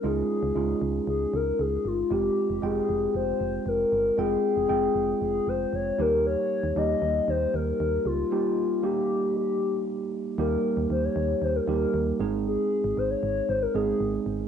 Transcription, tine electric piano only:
\new Staff \with { instrumentName = "Tine electric piano" } { \time 4/4 \key ees \mixolydian \tempo 4 = 116 <aes des' ees' f'>8 r8 <aes des' ees' f'>4. r4. | <aes c' f' g'>8 r8 <aes c' f' g''>4. r4. | <aes c' f' g''>8 r8 <aes c' f' g''>4. r4 <g bes ees' g'>8~ | <g bes ees' g'>8 r8 <g bes ees' g'>4. r4. |
<g bes ees' g'>8 r8 <g bes ees' g'>4. r4. | <g bes ees' g'>4. r4 <g bes ees' g'>4 <aes c' ees' aes'>8~ | <aes c' ees' aes'>4 r4. <aes c' ees' aes'>4 r8 | }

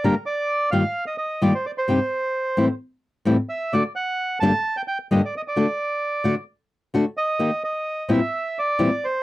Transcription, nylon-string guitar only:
\new Staff \with { instrumentName = "Nylon-string guitar" } { \time 4/4 \key g \minor \tempo 4 = 130 <g, d g bes d' g'>8 r4 <g, ees g bes f' g'>8 r4 <g, ees g bes f' g'>8 r8 | <g, c g c' ees' g'>8 r4 <a, e g c' e'>8 r4 <a, e g c' e'>8 r8 | <d a d' fis'>8 r4 <g, d g bes d' g'>8 r4 <g, d g bes d' g'>8 r8 | <d a d' fis'>8 r4 <d a d' fis'>8 r4 <d a d' fis'>8 r8 |
<ees bes ees' g'>8 r4 <e, bes, e g c' e'>8 r4 <e, bes, e g c' e'>8 r8 | }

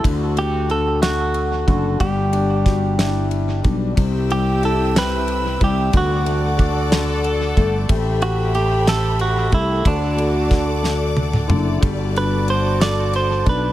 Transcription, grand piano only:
\new Staff \with { instrumentName = "Grand piano" } { \time 6/8 \key g \major \tempo 4. = 61 d8 a8 d8 a4 d8 | g8 d'8 g8 d'4 g8 | c8 g8 e'8 c4 g8 | d8 a8 d'8 d4 a8 |
a8 a8 a8 a4 a8 | d8 a8 d8 a4 d8 | g8 d'4 a'4 d'8 | }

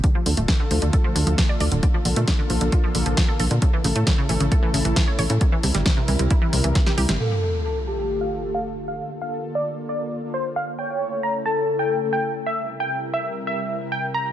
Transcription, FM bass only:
\new Staff \with { instrumentName = "FM bass" } { \clef bass \time 4/4 \key d \minor \tempo 4 = 134 r8 d,16 d,,16 r8 d,16 d,16 r8 d,16 d,16 r8 d,16 d,,16 | r8 bes,,16 bes,16 r8 bes,,16 bes,,16 r8 bes,,16 bes,,16 r8 bes,,16 bes,16 | r8 a,,16 a,16 r8 a,,16 a,,16 r8 a,,16 a,,16 r8 a,,16 a,16 | r8 c,16 g,,16 r8 c,16 c,16 r8 c,16 c,16 r8 c,16 g,,16 |
r1 | r1 | r1 | r1 | }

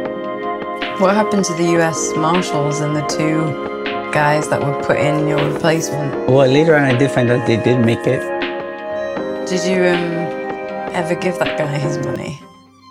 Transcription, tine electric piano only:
\new Staff \with { instrumentName = "Tine electric piano" } { \time 4/4 \key f \minor \tempo 4 = 79 << { r1 | r2 <des'' f''>8 <bes' des''>16 <f' aes'>8 r8. | r1 | r1 | } \\ { <aes c' ees' f' c''>2~ <aes c' ees' f' c''>8 <g aes c' ees' f' bes'>4. | <aes des' f' c''>2. <gis d' e' fis' b'>4 | <aes des' ees' f' bes'>1 | <aes c' ees' g' c''>2.~ <aes c' ees' g' c''>8 <aes c' ees' f' c''>8 | } >> }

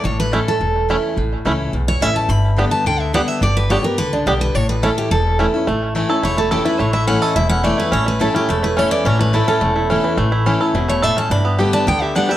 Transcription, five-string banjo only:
\new Staff \with { instrumentName = "Five-string banjo" } { \time 4/4 \key a \mixolydian \tempo 4 = 213 r4 <a cis' e'>8 r4. <a cis' e'>8 r8 | r4 <a cis' e'>8 r4. <a cis' e'>8 r8 | r4 <b d' g'>8 r4. <b d' g'>8 r8 | r4 <b d' g'>8 r4. <b d' g'>8 r8 |
r4 <a cis' e'>8 r4. <a cis' e'>8 r8 | a4 a8 a'8 e'8 a8 a'8 e'8 | a8 e'8 cis'8 a'8 e'8 cis'8 a8 e'8 | cis'8 a8 e'8 cis'8 a8 e'8 cis'8 e8 |
cis'8 a8 e'8 cis'8 a8 e'8 cis'8 e8 | a8 e'8 cis'8 a'8 e'8 a8 a'8 cis'8 | d'8 b8 g'8 d'8 b8 g'8 d'8 g8 | }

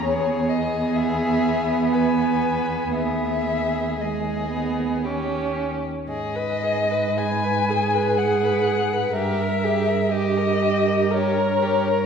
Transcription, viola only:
\new Staff \with { instrumentName = "Viola" } { \time 3/4 \key gis \minor \tempo 4 = 60 b2.~ | b4 gis8 b8 cis'4 | r4 b'8 gis'4. | bes'8 gis'8 g'4 bes'4 | }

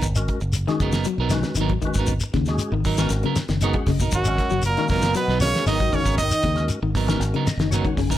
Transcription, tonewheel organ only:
\new Staff \with { instrumentName = "Tonewheel organ" } { \time 4/4 \key gis \minor \tempo 4 = 117 r16 <gis cis' fis' ais'>8 r8 <gis cis' fis' gis'>8 r8. <gis cis' fis' b'>8 r8 <gis cis' fis' b'>8 | r8. <gis cis' fis' gis'>8 r8 <gis cis' fis' ais'>8 r8. <gis cis' fis' gis' fis''>8 dis''8 | r16 <gis cis' fis' ais'>8 r8 <gis cis' fis' ais'>8 r8. <gis cis' fis' ais'>8 r8 <gis cis' fis' ais'>8 | r8. <gis cis' fis' ais'>8 r8 <gis cis' fis' ais'>8 r16 dis''8 <gis cis' fis' cis'' fis''>8 gis''8 | }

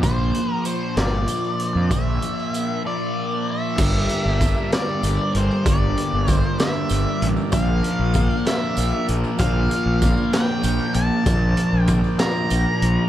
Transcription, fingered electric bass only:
\new Staff \with { instrumentName = "Fingered electric bass" } { \clef bass \time 6/8 \key bes \lydian \tempo 4. = 64 bes,,8 r4 g,,8 r8. f,16 | bes,,8 r2 r8 | g,,8 r16 g,,8 r8. g,,16 r16 g,,16 r16 | g,,8 r16 g,,8 r8. g,,16 r16 a,,16 r16 |
bes,,8 r16 bes,,8 r8. bes,,16 r16 bes,,16 r16 | bes,,8 r16 bes,,8 r8. bes,,16 r16 bes,,16 r16 | bes,,8 r16 bes,,8 r8. bes,,16 r16 bes,,16 r16 | }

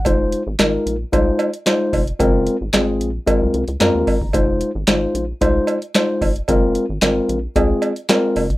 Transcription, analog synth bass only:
\new Staff \with { instrumentName = "Analog synth bass" } { \clef bass \time 4/4 \key f \phrygian \tempo 4 = 112 f,,8. aes,,16 aes,,8 bes,,8 c,8 r4 f,,8 | ges,,8. aes,,16 aes,,8 bes,,8 r16 c,16 c,16 des,16 ges,16 ees,16 r16 ges,,16 | f,,8. aes,,16 aes,,8 bes,,8 c,8 r4 f,,8 | ges,,8. aes,,16 aes,,8 bes,,8 c,8 r4 ges,,8 | }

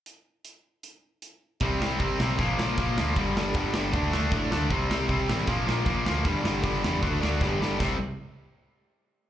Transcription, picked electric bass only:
\new Staff \with { instrumentName = "Picked electric bass" } { \clef bass \time 4/4 \key g \mixolydian \tempo 4 = 155 r1 | c,4 c,8 b,,8 bes,,8 bes,,8 bes,,8 d,8 | g,,8 g,,8 g,,8 g,,8 d,8 d,8 a,8 d,8 | c,4 c,8 a,,8 bes,,8 bes,,8 bes,,8 d,8 |
g,,8 g,,8 g,,8 e,8 d,8 d,8 g,,8 g,,8 | c,8 r2. r8 | }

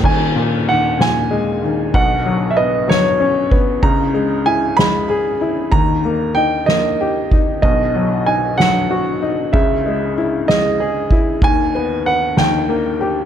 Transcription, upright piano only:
\new Staff \with { instrumentName = "Upright piano" } { \clef bass \time 6/8 \key dis \phrygian \tempo 4. = 63 <dis,, dis,>8 ais,8 dis8 ais,8 gis8 dis8 | <b,, b,>8 fis8 b8 fis8 cis'8 b8 | <cis, cis>8 gis8 e'8 gis8 gis'8 e'8 | <dis, dis>8 ais8 dis'8 ais8 g'8 dis'8 |
<b,, b,>8 fis8 dis'8 fis8 fis'8 dis'8 | <cis, cis>8 gis8 e'8 gis8 gis'8 e'8 | <dis, dis>8 b8 b'8 <dis, dis>8 ais8 g'8 | }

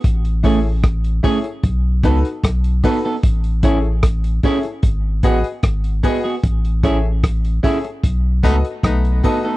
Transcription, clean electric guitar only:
\new Staff \with { instrumentName = "Clean electric guitar" } { \time 4/4 \key a \lydian \tempo 4 = 75 r8 <a cis' gis'>16 r8. <a cis' gis'>16 r8. <b dis' a'>16 r8. <b dis' a'>16 <b dis' a'>16 | r8 <cis' e' gis'>16 r8. <cis' e' gis'>16 r8. <b fis' gis'>16 r8. <b fis' gis'>16 <b fis' gis'>16 | r8 <cis' e' gis'>16 r8. <cis' e' gis'>16 r8. <b dis' a'>16 r8. <b dis' a'>16 <b dis' a'>16 | }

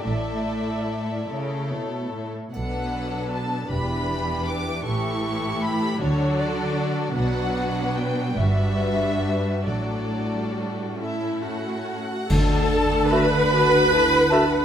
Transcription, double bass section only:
\new Staff \with { instrumentName = "Double bass section" } { \clef bass \time 6/8 \key d \major \tempo 4. = 50 a,,4 r2 | b,,4 r8 e,,4 r8 | a,,4 r8 d,4 r8 | b,,4 r8 g,,4 r8 |
a,,4 r2 | d,2. | }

